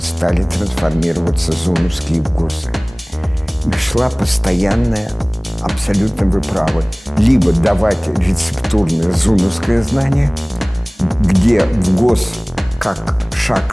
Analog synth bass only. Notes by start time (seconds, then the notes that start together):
Already playing: E2
0.29 E2
0.66 B1
1.16 E2
1.52 E2
1.89 D2
2.25 D#2
2.63 A#1
3.12 D#2
3.48 D#2
3.86 C#2
4.22 A1
4.60 E1
5.09 A1
5.45 A1
5.83 G1
6.19 D2
6.57 A1
7.06 D2
7.42 D2
7.80 E2
8.16 E2
8.53 B1
9.02 E2
9.39 E2
9.76 D2
10.12 D#2
10.50 A#1
10.99 D#2
11.35 D#2
11.73 C#2
12.09 A1
12.47 E1
12.96 A1
13.32 A1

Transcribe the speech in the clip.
стали трансформироваться зонуские вгосы. И шла постоянная абсолютно вы правы. Либо давать рецептурное зуновское знание, где в ГОС как шаг